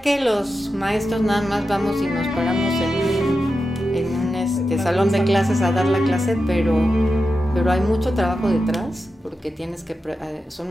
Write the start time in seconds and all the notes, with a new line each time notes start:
0.34 A1 C#4
0.91 A3 A4
1.49 B3 C#4
1.77 C#4 A4
2.05 B3 D4
2.34 E1 B3 E4
2.92 G4
3.21 C#4
3.49 B3
3.78 G4
4.07 B3
4.34 G1 B3
4.92 A3 G4
5.49 B3
5.77 C#4 G4
6.06 B3
6.34 D2 A3 D4
6.93 A4
7.50 B3
7.79 A4
8.08 B3
8.34 A1 A3